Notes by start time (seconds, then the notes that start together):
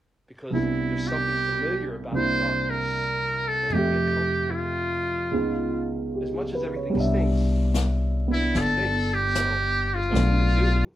0.50 C2 C3 B3 E4
0.55 D4 E4
1.07 G4
2.12 C2 C3 A#3 D4 C5
2.17 E4
2.70 A#4
3.48 A4
3.72 F2 C3 A3 G4 E5
3.77 G4
4.50 E4
4.55 F4
5.31 C#2 C#3 B3 D#4
5.36 F4
6.15 G4
6.35 G#4
6.55 B4
6.76 C#5
6.89 G3 B3
6.94 C2 D4, brush sweep
7.00 E5
7.74 snare, hi-hat pedal
8.28 B3 D4
8.32 E4
8.54 G1, brush sweep, snare
8.59 A4
9.14 G4
9.35 snare, hi-hat pedal
9.94 F4
10.12 B1 A3 B3 D4, brush sweep, snare
10.17 F4